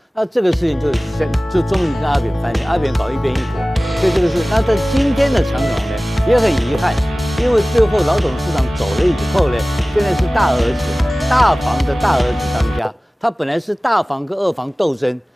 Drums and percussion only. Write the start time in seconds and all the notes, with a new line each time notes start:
0.53 kick, closed hi-hat
0.94 kick, snare, closed hi-hat
1.34 kick, closed hi-hat
1.74 kick, snare, closed hi-hat
2.15 kick, closed hi-hat
2.54 kick, snare, closed hi-hat
2.95 kick, closed hi-hat
3.35 kick, snare, closed hi-hat
3.76 kick, crash
3.96 open hi-hat
4.16 kick, snare, closed hi-hat
4.36 open hi-hat
4.56 kick, closed hi-hat
4.77 open hi-hat
4.97 kick, snare, closed hi-hat
5.17 open hi-hat
5.37 kick, closed hi-hat
5.58 open hi-hat
5.77 kick, snare, closed hi-hat
5.97 open hi-hat
6.18 kick, closed hi-hat
6.38 open hi-hat
6.58 kick, snare, closed hi-hat
6.78 open hi-hat
6.98 kick, closed hi-hat
7.19 open hi-hat
7.38 kick, snare, closed hi-hat
7.58 open hi-hat
7.78 kick, closed hi-hat
7.98 open hi-hat
8.18 kick, snare, closed hi-hat
8.39 open hi-hat
8.58 kick, closed hi-hat
8.78 open hi-hat
8.98 kick, snare, closed hi-hat
9.18 open hi-hat
9.38 kick, closed hi-hat
9.59 open hi-hat
9.79 kick, snare, closed hi-hat
9.99 open hi-hat
10.19 kick, closed hi-hat
10.39 open hi-hat
10.59 kick, snare, closed hi-hat
10.79 open hi-hat
11.00 kick, closed hi-hat
11.20 open hi-hat
11.40 kick, snare, closed hi-hat
11.61 open hi-hat
11.80 kick, closed hi-hat
12.00 open hi-hat
12.19 kick, snare, closed hi-hat
12.39 open hi-hat
12.60 kick, closed hi-hat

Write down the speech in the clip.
那这个事情就先就终于跟阿扁翻脸，阿扁搞一边一国，所以这个是那在今天的长荣呢也很遗憾，因为最后老董事长走了以后呢，现在是大儿子大房的大儿子当家，他本来是大房跟二房斗争，